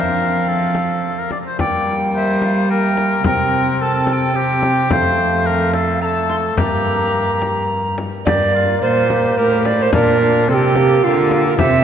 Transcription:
Already playing: cello F3, trombone C4, oboe A#4, recorder F5
0.48 oboe A4
0.75 frame drum
1.19 oboe A#4
1.31 oboe D5, frame drum
1.47 oboe C5
1.59 cello G3, trombone A#3, oboe D5, recorder G5, frame drum
2.16 oboe C5, recorder E5
2.42 recorder F5, frame drum
2.70 trombone A#3, oboe A#4, recorder G5
2.97 frame drum
3.24 cello C3, trombone C4, oboe A#4, recorder G5, frame drum
3.81 oboe A4, recorder A5
4.07 recorder A5, frame drum
4.13 recorder G5
4.35 trombone C4, oboe G4
4.63 frame drum
4.90 cello F2, trombone A3, oboe C5, recorder F5, frame drum
5.47 oboe A#4
5.74 oboe A4, frame drum
6.01 trombone A3, oboe A4, recorder A5 A#5
6.29 recorder C6, frame drum
6.57 cello G2, trombone A#3, oboe G4, recorder A#5, frame drum
7.42 frame drum
7.98 frame drum
8.25 cello G2, trombone A#3, oboe G4, recorder D5, frame drum
8.55 oboe F4
8.82 cello A#2, oboe F4, recorder C5
9.10 oboe G4, frame drum
9.38 cello A2, oboe G4, recorder A#4
9.65 recorder D5, frame drum
9.82 recorder C5
9.93 cello A#2, trombone D4, oboe F4, recorder A#4, frame drum
10.21 trombone D4
10.49 cello C3, trombone C4, oboe A4, recorder A4
10.54 recorder G4
10.76 trombone A#3, frame drum
11.04 cello D3, trombone A#3, recorder F4
11.31 frame drum
11.46 recorder A#4
11.58 cello C3, trombone C4, oboe G4, recorder E5, frame drum

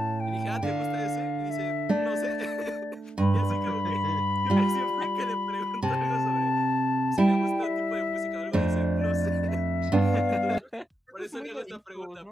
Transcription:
Already playing: nylon-string guitar A2 A3 C#4, flute A5
0.20 flute G5
0.63 nylon-string guitar D3, flute F5
1.50 flute E5
1.89 nylon-string guitar A3 D4, flute D5
3.18 nylon-string guitar G2, flute B5
4.50 nylon-string guitar G3 F4
5.83 nylon-string guitar C3, flute A5
7.18 nylon-string guitar G3 E4, flute G5
7.63 flute E5
8.53 nylon-string guitar F2 A3 D4, flute C5
9.01 flute D5
9.49 flute E5
9.92 nylon-string guitar G2 B3 D4, flute F5

